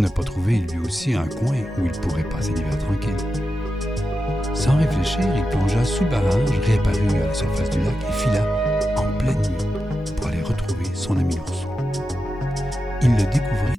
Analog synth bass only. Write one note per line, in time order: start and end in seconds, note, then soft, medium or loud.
0.22 0.52 C#3 medium
0.53 0.83 F#3 medium
0.84 0.98 G#2 medium
1.15 1.45 D#3 medium
1.78 2.01 G#2 medium
2.09 2.23 D#3 medium
2.40 2.70 G#2 medium
2.71 2.94 D#3 medium
3.03 3.17 G#2 medium
3.34 3.64 D#3 medium
3.97 4.19 G#2 medium
4.28 4.42 D#3 medium
4.59 4.89 G#2 loud
4.90 5.13 D#3 loud
5.22 5.35 G#2 medium
5.53 5.83 D#3 medium
6.15 6.38 G#2 medium
6.47 6.60 D#3 medium
6.78 7.08 G#2 loud
7.09 7.32 D#3 loud
7.40 7.54 G#2 medium
7.72 8.01 D#3 medium
8.34 8.57 G#2 medium
8.65 8.79 D#3 medium
8.97 9.26 G#2 loud
9.28 9.51 D#3 loud
9.59 9.73 G#2 medium
9.90 10.13 D#3 medium
10.53 10.83 G#2 medium
10.84 11.07 F#2 medium
11.16 11.29 C#3 medium
11.47 11.77 F#2 loud
11.78 12.01 C#3 loud
12.09 12.23 F#2 medium
12.41 12.70 C#3 medium
13.03 13.26 F#2 medium
13.34 13.48 C#3 medium
13.66 13.75 F#2 loud